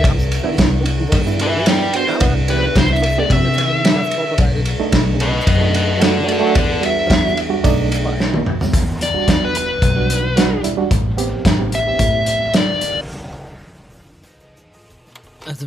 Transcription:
<<
  \new Staff \with { instrumentName = "Lead electric guitar" } { \time 4/4 \key e \minor \tempo 4 = 110 r2 r8 <b' e''>8 <d'' g''>8 c''8 | r8 b'8 c''16 e''8 d''16 e''2 | r4. <b' dis''>8 <b' dis''>8 <b' dis''>8 <a' d''>8 <a' d''>8 | <a' d''>8 e''4 r2 r8 |
r8 d''8 d''16 b'16 b'2 r8 | r4. e''4. d''4 | }
  \new Staff \with { instrumentName = "Reed electric piano" } { \time 4/4 \key e \minor r8. <b d' e'>4 r8 <b d' e'>8 r16 <b d' e'>16 r16 <b d' fis'>16 <b d' e'>16~ | <b d' e'>16 r16 <b d' g'>8 r16 <b d' e'>16 r16 <b d' g'>4. r8. | r8. <a d' dis'>4 r8 <a d' dis'>8 r16 <a d' fis'>16 r16 <a d' fis'>16 <a d' fis'>16 | r8 <g d' fis'>8 r16 <g d' fis'>16 r16 <g d' fis'>16 <a d' dis'>4. r8 |
r8. <g d' fis'>4 r8 <g d' fis'>8 r16 <g d' fis'>16 r16 <g d' e'>16 <g d' fis'>16 | r8 <b c' g'>8 r16 <b c' g'>16 r16 <b c' g'>4. r8. | }
  \new Staff \with { instrumentName = "Fingered electric bass" } { \clef bass \time 4/4 \key e \minor c,8. r16 c,4 g,2 | c,4 c,4 c2 | b,,8. r16 b,,4 fis,2 | e,4 e,4 b,,2 |
e,8. r16 e,4 b,,2 | a,,4 a,,4 a,2 | }
  \new DrumStaff \with { instrumentName = "Drums" } \drummode { \time 4/4 <bd cymr>8 cymr8 <bd cymr sn>8 cymr8 <bd cymr>8 cymr8 <cymr sn>8 cymr8 | <bd cymr>8 cymr8 <bd cymr sn>8 cymr8 <bd cymr>8 cymr8 <cymr sn>8 cymr8 | <bd cymr>8 cymr8 <bd cymr sn>8 cymr8 <bd cymr>8 cymr8 <cymr sn>8 cymr8 | <bd cymr>8 cymr8 <bd cymr sn>8 cymr8 <bd cymr>8 cymr8 sn16 tommh16 toml16 tomfh16 |
<hh bd>8 hh8 <hh bd sn>8 hh8 <hh bd>8 hh8 <hh sn>8 hh8 | <hh bd>8 hh8 <hh bd sn>8 hh8 <hh bd>8 hh8 <hh sn>8 hh8 | }
>>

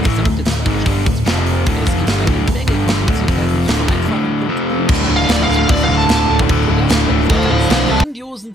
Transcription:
<<
  \new Staff \with { instrumentName = "Lead electric guitar" } { \time 4/4 \key d \minor \tempo 4 = 149 r1 | r1 | r1 | \tuplet 3/2 { r4 f''8 d''8 f''8 f''8 d''8 f''8 a''8~ } a''8 r8 |
r2 <c'' f''>8 <c'' f''>8 <c'' f''>8 <e'' a''>8 | }
  \new Staff \with { instrumentName = "Overdriven electric guitar" } { \clef bass \time 4/4 \key d \minor <a, e a>8 <d, a,>8 <d, a,>8 <gis, ees gis>8 <g, d g>8 <d, a,>8 <f, c f>4 | <d, a, d>8 <f, c f>8 <g, d g>8 <d, a, d>8 <d, a,>8 <g, d g>4 <d, a, d>8 | <f, c f>4 <d, a, d>8 <f, c f>8 <d, a, d>4 <f, c f>4 | <d, a, d>8 <d, a, d>8 <d, a, d>8 <d, a, d>8 <d, a, d>8 <d, a, d>8 <d, a, d>8 <d, a, d>8 |
<d, a, d>8 <d, a, d>8 <d, a, d>8 <d, a, d>8 <d, a, d>8 <d, a, d>8 <d, a, d>8 <c g c'>8 | }
  \new Staff \with { instrumentName = "Overdriven electric guitar" } { \clef bass \time 4/4 \key d \minor <a, e a>8 <d, a,>8 <d, a,>8 <gis, ees gis>8 <g, d g>8 <d, a,>8 <f, c f>4 | <d, a, d>8 <f, c f>8 <g, d g>8 <d, a, d>8 <d, a,>8 <g, d g>4 <d, a, d>8 | <f, c f>4 <d, a, d>8 <f, c f>8 <d, a, d>4 <f, c f>4 | <d, a, d>8 <d, a, d>8 <d, a, d>8 <d, a, d>8 <d, a, d>8 <d, a, d>8 <d, a, d>8 <d, a, d>8 |
<d, a, d>8 <d, a, d>8 <d, a, d>8 <d, a, d>8 <d, a, d>8 <d, a, d>8 <d, a, d>8 <c g c'>8 | }
  \new Staff \with { instrumentName = "Picked electric bass" } { \clef bass \time 4/4 \key d \minor a,,8 d,,8 d,,8 gis,,8 g,,8 d,,8 f,,4 | d,,8 f,,8 g,,8 d,,8 d,,8 g,,4 d,,8 | f,,4 d,,8 f,,8 r2 | d,,8 d,,8 d,,8 d,,8 d,,8 d,,8 d,,8 d,,8 |
d,,8 d,,8 d,,8 d,,8 d,,8 d,,8 b,,8 c,8 | }
  \new DrumStaff \with { instrumentName = "Drums" } \drummode { \time 4/4 <hho bd>8 <hho bd>8 <hho sn>8 <hho bd>8 <hho bd>8 <hho bd>8 <hho sn>8 hho8 | <hho bd>8 <hho bd>8 <hho sn>8 <hho bd>8 <hho bd>8 <hho bd>8 <hho sn>8 <hho bd>8 | <hho bd>8 hho8 <hho sn>8 <hho bd>8 r4 r4 | <cymc bd>4 <cymc sn>4 <cymc bd>4 <cymc sn>8. bd16 |
<cymc bd>4 <cymc sn>4 <cymc bd>4 <cymc sn>8. bd16 | }
>>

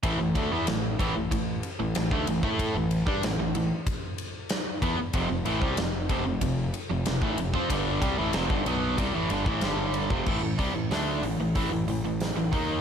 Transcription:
<<
  \new Staff \with { instrumentName = "Overdriven electric guitar" } { \clef bass \time 4/4 \key a \minor \tempo 4 = 94 <a, e>16 <a, e>16 <d a>16 <e b>16 <a, e>8 <a, e>16 <a, e>16 <a, e>8 r16 <a, e>16 <a, e>16 <d a>16 <a, e>16 <a e' a'>16~ | <a e' a'>16 <a, e>8 <g d'>16 <a, e>16 <a, e>16 <a, e>16 r4. r16 <e b>16 r16 | <f, c>16 <f, c>16 <a, e>16 <c g>16 <f, c>8 <f, c>16 <f, c>16 <f, c>8 r16 <f, c>16 <f, c>16 <a, e>16 <f, c>16 <f c'>16 | <g, d g>8 <c g>16 <a, e>16 <f, c>16 <g, d>16 <b, fis b>8 <c g>16 <a, e>16 <g, d>16 <a, e>16 <g, d g>8. <f, c>16 |
<a, e>16 <a, e>16 <c g>16 <a, e>16 <d a d'>8 <a, e>16 <a, e>16 <a, e>16 <a, e>16 <a, e>16 <a, e>8 <a, e>16 <dis bes dis'>8 | }
  \new Staff \with { instrumentName = "Overdriven electric guitar" } { \clef bass \time 4/4 \key a \minor <a, e>16 <a, e>16 <d a>16 <e b>16 <a, e>8 <a, e>16 <a, e>16 <a, e>8 r16 <a, e>16 <a, e>16 <d a>16 <a, e>16 <a e' a'>16~ | <a e' a'>16 <a, e>8 <g d'>16 <a, e>16 <a, e>16 <a, e>16 r4. r16 <e b>16 r16 | <f, c>16 <f, c>16 <a, e>16 <c g>16 <f, c>8 <f, c>16 <f, c>16 <f, c>8 r16 <f, c>16 <f, c>16 <a, e>16 <f, c>16 <f c'>16 | <g, d g>8 <c g>16 <a, e>16 <f, c>16 <g, d>16 <b, fis b>8 <c g>16 <a, e>16 <g, d>16 <a, e>16 <g, d g>8. <f, c>16 |
<a, e>16 <a, e>16 <c g>16 <a, e>16 <d a d'>8 <a, e>16 <a, e>16 <a, e>16 <a, e>16 <a, e>16 <a, e>8 <a, e>16 <dis bes dis'>8 | }
  \new Staff \with { instrumentName = "Picked electric bass" } { \clef bass \time 4/4 \key a \minor a,,16 a,,16 d,16 e,16 a,,8 a,,16 a,,16 a,,8 r16 a,,16 a,,16 d,16 a,,16 a,16~ | a,16 a,,8 g,16 a,,16 a,,16 a,,16 r4. r16 e,16 r16 | f,,16 f,,16 a,,16 c,16 f,,8 f,,16 f,,16 f,,8 r16 f,,16 f,,16 a,,16 f,,16 f,16 | g,,8 c,16 a,,16 f,,16 g,,16 b,,8 c,16 a,,16 g,,16 a,,16 g,,8. f,,16 |
a,,16 a,,16 c,16 a,,16 d,8 a,,16 a,,16 a,,16 a,,16 a,,16 a,,8 a,,16 dis,8 | }
  \new DrumStaff \with { instrumentName = "Drums" } \drummode { \time 4/4 <bd cymr>8 <bd cymr>8 <cymr sn>8 <bd cymr>8 <bd cymr>8 cymr8 <cymr sn>16 bd16 cymr16 bd16 | <bd cymr>8 cymr16 bd16 <cymr sn>8 cymr8 <bd cymr>8 cymr8 <cymr sn>8 <bd cymr>8 | <bd cymr>8 cymr16 bd16 <cymr sn>8 <bd cymr>8 <bd cymr>8 cymr8 <cymr sn>16 bd16 cymr16 bd16 | <bd cymr>8 <bd cymr>8 <cymr sn>16 bd16 cymr8 <bd cymr>8 cymr16 bd16 <cymr sn>8 cymr16 bd16 |
<cymc bd>8 <hho bd>8 <hho sn>8 hho8 <hho bd>8 hho8 <hho sn>8 <hho bd>8 | }
>>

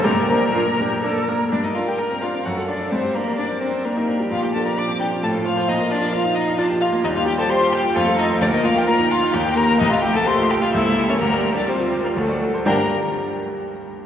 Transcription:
<<
  \new Staff \with { instrumentName = "Violin" } { \time 3/4 \key g \minor \tempo 4 = 129 bes'2 r4 | d''16 ees''16 f''16 g''16 bes''8 f''8 fis''8 d''8 | c''8 bes'8 d''8 c''8 bes'4 | f''16 g''16 a''16 bes''16 d'''8 g''8 a''8 f''8 |
ees''8 d''8 f''8 ees''8 d''8 f''8 | ees''16 f''16 g''16 a''16 c'''8 g''8 f''8 ees''8 | d''16 ees''16 f''16 g''16 bes''8 f''8 g''8 bes''8 | ees''16 f''16 g''16 a''16 c'''8 g''16 f''16 e''8. cis''16 |
bes'8. d''16 c''8. bes'16 a'4 | bes'8 r2 r8 | }
  \new Staff \with { instrumentName = "Cello" } { \time 3/4 \key g \minor bes,2 r4 | bes'2 a'4 | g'4 bes'4 g'4~ | g'2 f'4~ |
f'2. | g'4 g'4 a'4 | bes'2 ees'4 | g'2 a'4 |
g'4 f'4 fis'8 r8 | d8 r2 r8 | }
  \new Staff \with { instrumentName = "Grand piano" } { \time 3/4 \key g \minor g,8 <bes d' bes'>8 <bes d' bes'>8 <bes d' bes'>8 <bes d' bes'>8 <bes d' bes'>8 | g,16 bes'16 d'16 bes'16 d'16 c'16 d'16 c'16 fis,16 a'16 d'16 d''16 | g,16 g'16 d'16 d''16 d'16 c'16 d'16 c'16 d'16 ees'16 d'16 g16 | bes,16 f'16 d'16 d''16 d'16 c'16 d'16 c'16 a,16 f'16 f16 c''16 |
bes,16 bes'16 f'16 bes'16 f'16 ees'16 f'16 ees'16 f'16 g'16 f'16 bes16 | ees,16 g'16 g16 c''16 g'16 f'16 g'16 f'16 f,16 a'16 f'16 c''16 | d,16 bes'16 f'16 bes'16 f'16 ees'16 f'16 ees'16 ees,16 bes'16 g'16 bes'16 | c,16 ees''16 g'16 a'16 g'16 f'16 g'16 f'16 cis,16 e''16 g'16 ais'16 |
d,16 d''16 g'16 bes'16 g'16 f'16 g'16 f'16 d,16 d''16 fis'16 c''16 | <g, g d' g' d'' g''>8 r2 r8 | }
  \new Staff \with { instrumentName = "Violin" } { \time 3/4 \key g \minor bes'2~ bes'8 r8 | d'16 ees'16 f'16 g'16 bes'8 f'8 fis'8 d'8 | c'8 bes8 d'8 c'8 bes4 | f'16 g'16 a'16 bes'16 d''8 g'8 a'8 f'8 |
ees'8 d'8 f'8 ees'8 d'8 f'8 | ees'16 f'16 g'16 a'16 c''8 g'8 f'8 ees'8 | d'16 ees'16 f'16 g'16 bes'8 f'8 g'8 bes'8 | ees'16 f'16 g'16 a'16 c''8 g'16 f'16 e'8. cis'16 |
bes8. d'16 c'8. bes16 a4 | bes8 r2 r8 | }
  \new Staff \with { instrumentName = "Viola" } { \time 3/4 \key g \minor g'4 f'8 g'8 a'8 bes'8 | d'16 ees'16 f'16 g'16 bes'8 f'8 fis'8 d'8 | c'8 bes8 d'8 c'8 bes4 | f2.~ |
f2. | g4 g4 a4 | bes4 bes4 bes4 | a4 a4 ais4 |
g2 fis8 r8 | d'8 r2 r8 | }
>>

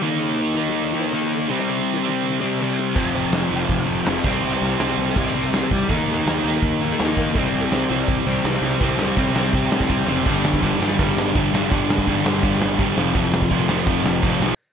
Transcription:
<<
  \new Staff \with { instrumentName = "Distorted electric guitar" } { \clef bass \time 4/4 \key c \major \tempo 4 = 164 <ees bes ees'>2~ <ees bes ees'>8 <ees bes ees'>8 <ees bes ees'>4 | <c g c'>2~ <c g c'>8 <c g c'>8 <c g c'>4 | <f, c f>2~ <f, c f>8 <f, c f>8 <f, c f>8 <c g c'>8~ | <c g c'>2 <c g c'>8 <c g c'>4 r8 |
<ees bes ees'>2~ <ees bes ees'>8 <ees bes ees'>8 <ees bes ees'>4 | <c g c'>2~ <c g c'>8 <c g c'>8 <c g c'>4 | <c g c'>4 <c g c'>8 <c g c'>8 <c g c'>4 <c g c'>8 <c g c'>8 | <g, d g>4 <g, d g>8 <g, d g>8 <g, d g>4 <g, d g>8 <g, d g>8 |
<g, d g>4 <g, d g>8 <g, d g>8 <g, d g>4 <g, d g>8 <f, c f>8 | <f, c f>4 <f, c f>8 <f, c f>8 <f, c f>4 <f, c f>8 <f, c f>8 | }
  \new Staff \with { instrumentName = "Distorted electric guitar" } { \clef bass \time 4/4 \key c \major <ees bes ees'>4. <ees bes ees'>2~ <ees bes ees'>8 | <c g c'>4. <c g c'>2~ <c g c'>8 | <f, c f>4. <f, c f>2 <c g c'>8~ | <c g c'>4 <c g c'>2~ <c g c'>8 r8 |
<ees bes ees'>4. <ees bes ees'>2~ <ees bes ees'>8 | <c g c'>4. <c g c'>2~ <c g c'>8 | <c g c'>4 <c g c'>8 <c g c'>8 <c g c'>4 <c g c'>8 <c g c'>8 | <g, d g>4 <g, d g>8 <g, d g>8 <g, d g>4 <g, d g>8 <g, d g>8 |
<g, d g>4 <g, d g>8 <g, d g>8 <g, d g>4 <g, d g>8 <f, c f>8 | <f, c f>4 <f, c f>8 <f, c f>8 <f, c f>4 <f, c f>8 <f, c f>8 | }
  \new Staff \with { instrumentName = "Picked electric bass" } { \clef bass \time 4/4 \key c \major r1 | r1 | f,,8 f,,8 f,,8 f,,8 f,,8 f,,8 f,,8 c,8 | c,8 c,8 c,8 c,8 c,8 c,8 c,8 c,8 |
ees,8 ees,8 ees,8 ees,8 ees,8 ees,8 ees,8 ees,8 | c,8 c,8 c,8 c,8 c,8 c,8 c,8 c,8 | c,8 c,8 c,8 c,8 c,8 a,8 c,8 f,,8 | g,,4 g,,8 g,,8 g,,8 g,,8 g,,8 g,,8 |
g,,4 g,,8 g,,8 g,,8 g,,8 g,,8 f,,8 | f,,4 f,,8 f,,8 f,,8 f,,8 f,,8 b,,8 | }
  \new DrumStaff \with { instrumentName = "Drums" } \drummode { \time 4/4 r4 r4 r4 r4 | r4 r4 r4 r4 | <cymc bd>4 <cymr sn>4 <bd cymr>4 <cymr sn>8 <cymc bd>8 | r4 <cymr sn>4 <bd cymr>4 <cymr sn>8 bd8 |
<bd cymr>4 <cymr sn>4 <bd cymr>4 <cymr sn>8 bd8 | <bd cymr>4 <cymr sn>4 <bd cymr>4 <cymr sn>8 sn8 | <cymc bd>8 sn8 <bd cymr>8 sn8 <bd cymr>8 sn16 bd16 <bd cymr>8 sn8 | <cymc bd>8 sn16 bd16 <cymc bd>8 sn8 <cymc bd>8 sn8 <cymc bd>8 sn8 |
<cymc bd>8 sn16 bd16 <cymc bd>8 sn8 <cymc bd>8 sn8 <cymc bd>8 sn8 | <cymc bd>8 sn16 bd16 <cymc bd>8 sn8 <cymc bd>8 sn8 <cymc bd>8 sn8 | }
>>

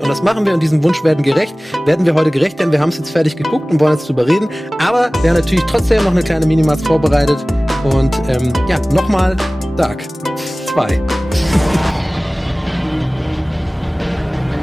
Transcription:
<<
  \new Staff \with { instrumentName = "Soft synth lead" } { \time 4/4 \key a \minor \tempo 4 = 141 r1 | r1 | r1 | d''4 r2. |
e''1 | d''4 r2. | c''2. d''8 e''8 | }
  \new Staff \with { instrumentName = "Synth pluck" } { \time 4/4 \key a \minor b'4 c''4 b'4 a'8 r8 | b'4 c''4 d''2 | b'4 c''4 b'4 a'8 r8 | b'4 c''4 d''2 |
b'4 c''4 b'4 a'8 r8 | b'4 c''4 d''2 | b'4 c''4 b'4 a'8 r8 | }
  \new Staff \with { instrumentName = "Synth keys" } { \time 4/4 \key a \minor <c a e' g'>2 r8 <c a e' g'>4. | <d c' e' g'>2 r8 <d c' e' g'>4. | <d c' e' g'>2 r8 <d c' e' g'>4. | <c a e' g'>2 r8 <c a e' g'>4. |
<c a e' g'>2 r8 <c a e' g'>4. | <d c' e' g'>2 r8 <d c' e' g'>4. | <d c' e' g'>2 r8 <d c' e' g'>4. | }
  \new Staff \with { instrumentName = "Ambient pad" } { \time 4/4 \key a \minor r1 | <e c' d'>1~ | <e c' d'>1 | <g a c'>1~ |
<g a c'>1 | <e d'>1~ | <e d'>1 | }
  \new Staff \with { instrumentName = "808-style bass" } { \clef bass \time 4/4 \key a \minor r1 | r1 | r1 | a,,8 a,,4 a,,2~ a,,8~ |
a,,8 a,,8 r8 a,,8 g,,8 a,,4 e,8 | c,8 c,4 c,4.~ c,16 r8. | r4. c,4 c,8 c,4 | }
  \new DrumStaff \with { instrumentName = "Drums" } \drummode { \time 4/4 r4 r4 r4 r4 | r4 r4 r4 r4 | r4 r4 r4 r4 | \tuplet 3/2 { <cymc hh bd>16 r16 r16 hh16 hh16 hh16 } hh8 <hh bd>8 <hc hh sn>8 hh8 hh8 hh32 hh32 hh32 hh32 |
\tuplet 3/2 { hh16 r16 r16 <hh bd>16 hh16 hh16 } hh8 <hh bd>8 <hc hh sn>8 <hh bd>8 hh8 hh32 hh32 hh32 hh32 | \tuplet 3/2 { <hh bd>16 r16 r16 hh16 hh16 hh16 } hh8 <hh bd>8 <hc hh sn>8 hh8 hh8 hh32 hh32 hh32 hh32 | hh8 <hh hho>16 hh16 hh8 <hh bd>8 <hc hh sn>8 <hh bd>8 <hh bd>8 hh16 <hc sn>16 | }
>>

